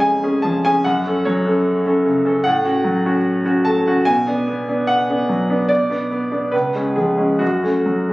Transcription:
Already playing: F2 G#3 C#4 G#4 B5
0.00 G#5
0.23 C#4 G#4
0.42 F3 A5
0.65 C#4 G#4 G#5
0.84 F#2 F#5
1.06 C#4 A4
1.25 F#3 C#5
1.46 C#4 A4
1.86 C#4 A4
2.05 C#3
2.25 C#4 A4
2.44 A2 F#5
2.65 C#4 F#4
2.84 F#3
3.05 C#4 F#4
3.46 C#4 F#4
3.65 A3 A5
3.87 C#4 F#4
4.05 B2 G#5
4.27 B3 D4
4.47 B3
4.69 B3 D4
4.87 F#5
5.10 B3 D4
5.29 F#3
5.50 B3 D4
5.69 B2 D5
5.90 B3 D4
6.11 B3
6.32 B3 D4
6.52 C#2 B4
6.75 G#3 C#4
6.96 F3 G#4
7.17 G#3 C#4
7.39 F#2 F#4
7.63 A3 C#4
7.86 F#3

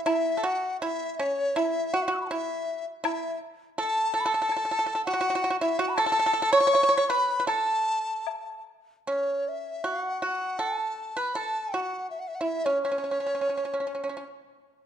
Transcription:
0.04 E4 E5, high woodblock
0.37 A4
0.43 F#4 F#5
0.81 E4 E5
1.19 C#4 C#5
1.56 E4 E5, high woodblock
1.94 F#4 F#5
2.02 E5 F#5
2.08 F#4
2.12 E6 F#6
2.17 B5 C#6
2.25 F#5 A5
2.30 E4 E5
3.04 E4 E5, high woodblock
3.78 A4 A5
4.14 A4 A5
4.20 B5
4.26 A4 A5
4.34 A4
4.42 A4
4.49 A4, high woodblock
4.57 A4
4.65 A4
4.71 A4
4.79 A4
4.86 A4
4.95 A4
5.05 F#4 F#5
5.13 F#4
5.21 F#4
5.30 F#4
5.35 F#4
5.44 F#4
5.50 F#4
5.61 E4 E5
5.79 F#4 F#5
5.89 B5
5.95 A4 A5, high woodblock
6.06 A4
6.12 A4
6.19 A4
6.26 A4
6.33 A4
6.42 A4
6.53 C#5 C#6
6.60 C#5
6.67 C#5
6.73 C#5, low woodblock
6.83 C#5
6.89 C#5
6.97 C#5
7.09 B4 B5
7.40 B4
7.47 A4 A5, high woodblock
8.27 high woodblock, low woodblock
9.07 C#4 C#5
9.48 E5
9.84 F#4
9.89 F#5
10.22 F#4 F#5
10.59 A4 A5
11.17 B4 B5
11.35 A4 A5
11.74 F#4 F#5
12.10 E5
12.20 F#5
12.28 E5
12.35 F#5
12.41 E4 E5
12.65 C#4 C#5
12.82 C#4 C#5
12.92 C#4
12.98 C#4
13.04 C#4
13.11 C#4
13.20 C#4
13.26 C#4
13.35 C#4
13.41 C#4
13.49 C#4
13.57 C#4
13.65 C#4
13.74 C#4
13.80 C#4
13.87 C#4
13.95 C#4
14.04 C#4
14.09 C#4
14.17 C#4

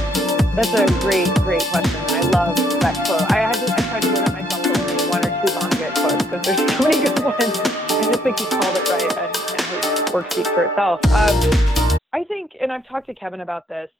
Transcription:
Already playing: D4 F4 C5 A5
0.14 F1 C4 D4 A4 A#4 D5, open hi-hat, high conga, shaker
0.28 D2, closed hi-hat, shaker
0.39 kick, closed hi-hat, shaker
0.53 F2, high conga
0.63 open hi-hat, shaker
0.77 A#1 C4 D4 A4 A#4, closed hi-hat, shaker
0.87 C5, kick, snare, closed hi-hat, high conga, low conga, shaker
1.01 snare, closed hi-hat
1.12 A#1, open hi-hat, shaker
1.25 D5, closed hi-hat, high conga, shaker
1.36 D5, kick, closed hi-hat, shaker
1.60 F1, open hi-hat, shaker
1.73 A#1, closed hi-hat, high conga, shaker
1.84 kick, snare, closed hi-hat, shaker
1.98 D5
2.08 F1 C4 D4 A4 A#4, open hi-hat, shaker
2.22 D2, closed hi-hat, low conga, shaker
2.33 kick, closed hi-hat, shaker
2.46 high conga
2.57 F1 C4 D4 A4 A#4 D5, open hi-hat, shaker
2.70 A#2, closed hi-hat, shaker
2.81 kick, snare, closed hi-hat, high conga, shaker
2.95 F5, closed hi-hat
3.05 open hi-hat, shaker
3.18 closed hi-hat, high conga, shaker
3.29 D2 C5 F5, kick, closed hi-hat, shaker
3.53 C2, cross-stick, open hi-hat, shaker
3.67 D2 F5, closed hi-hat, high conga, shaker
3.77 kick, snare, closed hi-hat, shaker
4.02 C4 D4 F4 A4 F5, open hi-hat, high conga, shaker
4.16 F2, closed hi-hat, shaker
4.26 kick, closed hi-hat, shaker
4.40 C2, high conga
4.50 open hi-hat, shaker
4.64 D2 C4 D4 F4 A4, closed hi-hat, shaker
4.74 D5, kick, snare, closed hi-hat, high conga, low conga, shaker
4.88 snare, closed hi-hat
4.99 D2, open hi-hat, shaker
5.12 F5, closed hi-hat, high conga, shaker
5.23 G4, kick, closed hi-hat, shaker
5.47 C2, cross-stick, open hi-hat, shaker
5.60 D2, closed hi-hat, high conga, shaker
5.71 kick, snare, closed hi-hat, shaker
5.85 F5
5.95 C2 C4 D4 F4 A4, open hi-hat, shaker
6.09 F2, closed hi-hat, low conga, shaker
6.20 kick, closed hi-hat, shaker
6.33 A2, high conga
6.44 G5, open hi-hat, shaker
6.57 D2 C4 D4 F4 A4, closed hi-hat, shaker
6.68 kick, snare, closed hi-hat, high conga, shaker
6.82 D5, closed hi-hat
6.92 D2, open hi-hat, shaker
7.06 D2, closed hi-hat, high conga, shaker
7.17 F2 D#3 A4 D#5 D6, kick, closed hi-hat, shaker
7.41 D#2, cross-stick, open hi-hat, shaker
7.54 F2 D#5, closed hi-hat, high conga, shaker
7.65 kick, snare, closed hi-hat, shaker
7.89 D#2 D4 D#4 G4 A4 D#5, open hi-hat, high conga, shaker
8.03 A2, closed hi-hat, shaker
8.13 kick, closed hi-hat, shaker
8.26 D#2, high conga
8.38 open hi-hat, shaker
8.51 F2 C4 D#4 G4 A4, closed hi-hat, shaker
8.62 D5, kick, snare, closed hi-hat, high conga, low conga, shaker
8.75 snare, closed hi-hat
8.86 F2, open hi-hat, shaker
8.99 D#5, closed hi-hat, high conga, shaker
9.10 kick, closed hi-hat, shaker
9.34 D#2, cross-stick, open hi-hat, shaker
9.48 F2, closed hi-hat, high conga, shaker
9.59 kick, snare, closed hi-hat, shaker
9.72 D#5
9.83 D#2 D4 D#4 G4 A4, open hi-hat, high conga, shaker
9.96 A2, closed hi-hat, low conga, shaker
10.07 kick, closed hi-hat, shaker
10.21 D3, high conga
10.31 F2 A4, kick, open hi-hat, low conga, shaker
10.44 D4 D#4 G4 A4, closed hi-hat, shaker
11.03 C2 C4 D4 D#4 F4 A#4 D5 A5, kick, closed hi-hat, crash, shaker
11.17 snare
11.28 A#1, cross-stick, closed hi-hat, open hi-hat, shaker
11.41 C2 A#4, snare, closed hi-hat, shaker
11.52 kick, snare, closed hi-hat, shaker
11.66 snare
11.76 A#1 D4 D#4 F4 A#4, closed hi-hat, open hi-hat, shaker
11.90 D#2, closed hi-hat, shaker

